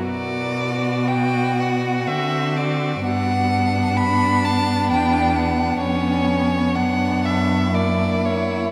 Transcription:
<<
  \new Staff \with { instrumentName = "Violin" } { \time 3/4 \key b \minor \tempo 4 = 62 d''4 g''8 fis''8 e''8 d''8 | fis''4 b''8 a''8 g''8 fis''8 | cis''4 fis''8 e''8 d''8 cis''8 | }
  \new Staff \with { instrumentName = "Violin" } { \time 3/4 \key b \minor fis'2. | d'2. | cis'4 d'4 e'4 | }
  \new Staff \with { instrumentName = "Viola" } { \time 3/4 \key b \minor b2 c'4 | b2.~ | b2 ais4 | }
  \new Staff \with { instrumentName = "Cello" } { \clef bass \time 3/4 \key b \minor b,2 d4 | g,2 e,4 | eis,4 fis,2 | }
>>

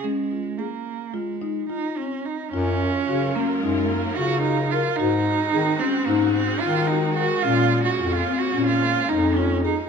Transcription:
<<
  \new Staff \with { instrumentName = "Marimba" } { \time 9/8 \key ges \lydian \tempo 4. = 73 des'8 f'8 aes'4 f'8 ees'8 f'8 c'4 | f'4 ges'8 des'8 ees'4 f'8 ges'8 bes'8 | ges'4 aes'8 des'8 ees'4 f'8 ges'8 bes'8 | des'4 f'8 c'8 des'4 ees'8 f'8 aes'8 | }
  \new Staff \with { instrumentName = "Cello" } { \time 9/8 \key ges \lydian aes4 bes4 aes4 ees'8 des'8 ees'8 | des'4. bes8 aes8 bes8 ges'8 ees'8 f'8 | ees'4. c'8 bes8 c'8 f'8 ees'8 ges'8 | f'8. ges'8 f'8 ges'8 f'8. ees'8 des'8 ees'8 | }
  \new Staff \with { instrumentName = "String section" } { \time 9/8 \key ges \lydian << { r1 r8 | <f' bes'>1~ <f' bes'>8 | <c' ges'>1~ <c' ges'>8 | <bes des'>1~ <bes des'>8 | } \\ { r1 r8 | ges1~ ges8 | aes1~ aes8~ | aes1~ aes8 | } >> }
  \new Staff \with { instrumentName = "Bass clarinet" } { \clef bass \time 9/8 \key ges \lydian r1 r8 | ges,4 des8 r8 ges,4 des4. | aes,4 ees8 r8 aes,4 ees4. | bes,4 f,8 r8 bes,4 f,4. | }
>>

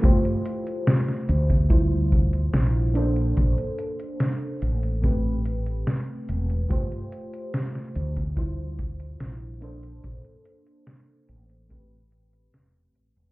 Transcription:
<<
  \new Staff \with { instrumentName = "FM electric piano" } { \time 4/4 \key g \dorian \tempo 4 = 72 <a f' g' c''>2 <g e' f' c''>4. <bes d' a' c''>8~ | <bes d' a' c''>2 <a c' g' b'>2 | <a f' g' c''>2 <g e' f' c''>4. <bes d' a' c''>8~ | <bes d' a' c''>2 <a c' g' b'>2 | }
  \new Staff \with { instrumentName = "Fretless electric bass" } { \clef bass \time 4/4 \key g \dorian g,,16 r4 r16 d,4. bes,,4 | bes,,16 r4 r16 a,,4. r8 e,,8 | g,,16 r4 r16 d,4. bes,,4 | bes,,16 r4 r16 a,,4. e,,8 a,,16 e,,16 | }
  \new DrumStaff \with { instrumentName = "Drums" } \drummode { \time 4/4 <hh bd>16 hh16 hh16 hh16 <hh sn>16 sn16 hh16 <hh bd>16 <hh bd>8 <hh bd>16 hh16 <hh sn>8 hh16 hh16 | <hh bd>16 hh16 hh16 hh16 <hh sn>8 hh16 hh16 <hh bd>8 hh16 hh16 <hh sn>8 hh16 hh16 | <hh bd>16 hh16 hh16 hh16 <hh sn>16 sn16 hh16 <hh bd>16 <hh bd>8 <hh bd>16 hh16 <hh sn>8 hh16 hh16 | <hh bd>16 hh16 hh16 hh16 <hh sn>8 hh16 hh16 <hh bd>8 hh16 hh16 <hh sn>8 hh16 hh16 | }
>>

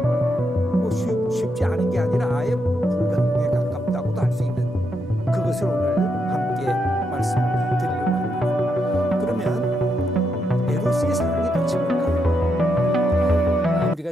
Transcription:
<<
  \new Staff \with { instrumentName = "Soft synth lead" } { \time 4/4 \key b \minor \tempo 4 = 86 d''8 b'4 a'8 b'2 | d''2 r4. e''8 | d''8 fis''4 g''8 fis''2 | d''2 r4. d''8 |
e''8 cis''4 b'8 d''4. e''8 | }
  \new Staff \with { instrumentName = "Ambient pad" } { \time 4/4 \key b \minor << { <fis b'>1~ | <fis b'>1~ | <fis b'>1~ | <fis b'>1~ |
<fis b'>1 | } \\ { <d b d'>1~ | <d b d'>1~ | <d b d'>1~ | <d b d'>1 |
<e b fis'>1 | } >> }
  \new Staff \with { instrumentName = "Synth arpeggio sound" } { \clef bass \time 4/4 \key b \minor b,16 b,16 b,16 fis,16 fis16 a,16 b,16 b,16 b,16 fis,16 fis16 a,16 b,16 b,16 b,16 fis,16 | fis16 a,16 b,16 b,16 b,16 fis,16 fis16 a,16 b,16 b,16 b,16 fis,16 fis16 a,16 b,16 b,16 | b,16 fis,16 fis16 a,16 b,16 b,16 b,16 fis,16 fis16 a,16 b,16 b,16 b,16 fis,16 fis16 a,16 | b,16 b,16 b,16 fis,16 fis16 a,16 b,16 b,16 b,16 fis,16 fis16 a,16 b,16 b,16 b,16 fis,16 |
e,16 e,16 e16 b,16 b16 e,16 e,16 e,16 e16 b,16 b16 e,16 e,16 e,16 e16 b,16 | }
>>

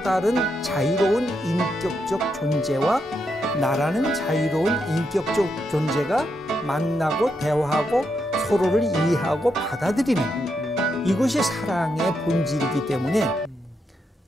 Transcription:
<<
  \new Staff \with { instrumentName = "Resonator guitar played with a steel bar" } { \time 4/4 \key d \major \tempo 4 = 196 fis''4 e''4 d''8 d''8 b'8 gis'8 | cis''4 b'4 a'4 b'8 d''8~ | d''8 r8 fis''4 fis''8 e''8 d''8 d''8 | b'8 d''8 e''8 d''8 e''4. fis''8~ |
fis''8 r8 e''4 cis''8 cis''8 b'8 a'8 | a'4. d''2 fis''8~ | fis''4 e''8 e''8 d''8 d''8 b'8 a'8 | d''4 b'8 b'8 a'4 b'8 fis''8~ |
fis''4 e''4 d''8 d''8 b'8 gis'8 | cis''4 b'4 a'4 b'8 d''8~ | d''8 r8 fis''4 fis''8 e''8 d''8 d''8 | }
  \new Staff \with { instrumentName = "Mandolin" } { \time 4/4 \key d \major r4 <b e' b' gis''>8 r4. <b e' b' gis''>8 r8 | r4 <a e' cis'' a''>8 r4. <a e' cis'' a''>8 r8 | r4 <a fis' d'' a''>8 r4. <a fis' d'' a''>8 r8 | r4 <b e' b' gis''>8 r4. <b e' b' gis''>8 r8 |
r4 <a e' cis'' a''>8 r4. <a e' cis'' a''>8 r8 | r4 <a fis' d'' a''>8 r4. <a fis' d'' a''>8 r8 | r4 <a fis' d'' a''>8 r4. <a fis' d'' a''>8 r8 | r4 <b g' d'' g''>8 r4. <b g' d'' g''>8 r8 |
r4 <b e' b' gis''>8 r4. <b e' b' gis''>8 r8 | r4 <a e' cis'' a''>8 r4. <a e' cis'' a''>8 r8 | r4 <a fis' d'' a''>8 r4. <a fis' d'' a''>8 r8 | }
  \new Staff \with { instrumentName = "Fiddle" } { \time 4/4 \key d \major gis'1 | a'2.~ a'8 r8 | fis'1 | gis'1 |
a'1 | fis'2.~ fis'8 r8 | r1 | r1 |
r1 | r1 | fis'1 | }
  \new Staff \with { instrumentName = "Five-string banjo" } { \time 4/4 \key d \major r4 <gis b e'>8 r4. <gis b e'>8 r8 | r4 <a cis' e'>8 r4. <a cis' e'>8 r8 | r4 <a d'>8 r4. <a d'>8 r8 | r4 <gis b e'>8 r4. <gis b e'>8 r8 |
r4 <a cis' e'>8 r4. <a cis' e'>8 r8 | r4 <a d'>8 r4. <a d'>8 r8 | r4 <a d'>8 r4. <a d'>8 r8 | r4 <g b d'>8 r4. <g b d'>8 r8 |
r4 <gis b e'>8 r4. <gis b e'>8 r8 | r4 <a cis' e'>8 r4. <a cis' e'>8 r8 | r4 <a d'>8 r4. <a d'>8 r8 | }
  \new Staff \with { instrumentName = "Steel-string acoustic guitar" } { \time 4/4 \key d \major << { r4 <e gis b e'>4 r2 | r4 <e a cis' e'>4 r2 | r4 <d a d' fis'>4 r4 <d a d' fis'>8 <d' fis'>8 | r4 <e gis b e'>8 <b e'>8 r2 |
r4 <e a cis' e'>4 r2 | r4 <d a d' fis'>4 r4 <d a d' fis'>4 | r4 <d a d' fis'>4 r4 <d a d' fis'>8 <d' fis'>8 | r4 <d g b g'>4 r2 |
r4 <e gis b e'>8 <b e'>8 r4 <e gis b e'>8 <b e'>8 | r4 <e a cis' e'>4 r4 <e a cis' e'>4 | r4 <d a d' fis'>8 <d' fis'>8 r2 | } \\ { e,2 fis,4 gis,4 | a,2 b,4 cis4 | d2 a,2 | e,2 fis,4 gis,4 |
a,2 b,4 cis4 | d2 a,2 | d2 a,2 | g,2 g,4 fis,4 |
e,2 b,2 | a,2 e,2 | d2 g,4 fis,4 | } >> }
>>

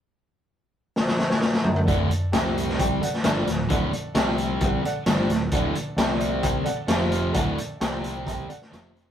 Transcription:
<<
  \new Staff \with { instrumentName = "Upright piano" } { \time 4/4 \key c \lydian \tempo 4 = 131 r1 | <a' d'' fis''>4 <g' c'' g''>4 <g' c'' g''>8 <a' d'' fis''>4 r8 | <a' d'' fis''>4 <g' c'' g''>4 <g' c'' fis''>8 <a' d'' fis''>4 r8 | <a' d'' fis''>4 <g' c'' g''>4 <g' c'' g''>8 <a' d'' fis''>8 <f' c'' f''>4 |
<a' d'' fis''>4 <g' c'' g''>4 <g' c'' g''>8 <a' d'' fis''>8 <f' c'' f''>4 | }
  \new Staff \with { instrumentName = "Distorted electric guitar" } { \clef bass \time 4/4 \key c \lydian r1 | <d, a, d>8 r8 <c g c'>4. r8 <g, d g>8 <d, a,>8 | <d, a, d>8 r8 <c g c'>4. r8 <g, d g>8 <d, a,>8 | <d, a, d>8 r8 <c g c'>4. r8 <f, c f>4 |
<d, a, d>8 r8 <c g c'>4. r8 <f, c f>4 | }
  \new Staff \with { instrumentName = "Picked electric bass" } { \clef bass \time 4/4 \key c \lydian r1 | d,,8 r8 c,4. r8 g,,8 d,,8 | d,,8 r8 c,4. r8 g,,8 d,,8 | d,,8 r8 c,4. r8 f,,4 |
d,,8 r8 c,4. r8 f,,4 | }
  \new DrumStaff \with { instrumentName = "Drums" } \drummode { \time 4/4 r4 r4 sn16 sn16 sn16 sn16 sn16 sn16 toml16 toml16 | <hh bd>8 hh8 <hh sn>8 hh16 sn16 <hh bd>8 hh16 sn16 <hh sn>8 <hh sn>8 | <hh bd>8 hh8 <hh sn>8 hh8 <hh bd>8 hh8 <hh sn>8 <hh sn>8 | <hh bd>8 hh8 <hh sn>8 hh8 <hh bd>8 hh8 <hh sn>8 hh8 |
<hh bd>8 hh8 <hh sn>8 hh8 <hh bd>8 hh16 sn16 <hh sn>8 <hh sn>8 | }
>>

